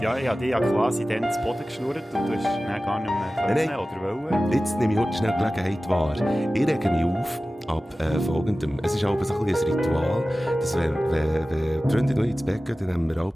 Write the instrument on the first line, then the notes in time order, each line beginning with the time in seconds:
upright piano
Already playing: F2 C3 A3 D#4 A4 D5 F5
0.56 A#2 F3 C5
0.61 G3 D4 G4 D5
1.23 F5
2.14 G3 A#3 D4 G5
2.45 D5 G5
3.08 A#5
3.37 F5
4.30 F2 F3 G#3 D#4 D#5 G#5
4.97 G5
5.28 F5
5.91 D#5
6.16 A#2 F3 G#3
6.21 C4 D4 G#4 D5
6.26 G5
6.85 F5
7.15 F5
8.06 D#2 C3
8.14 G3 F4
8.84 G#4
9.07 G4
9.30 G#4
9.53 A#4
9.68 C3 F3 D#4
9.78 B4
10.02 C5
10.26 B4
10.47 A#4
10.73 G#4
10.95 G4
11.84 C#2 C#3 B3 E4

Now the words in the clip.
Ja, ich habe dich ja quasi dann zu Boden geschnurrt und du hast dann gar nicht mehr können Nein, nein. oder wollen. Jetzt nehme ich heute schnell die Gelegenheit wahr. Ich rege mich auf ab äh, folgendem. Es ist auch so ein, ein Ritual, dass wenn, wenn, wenn die Freundin und ich ins Bett gehen, dann nehmen wir auch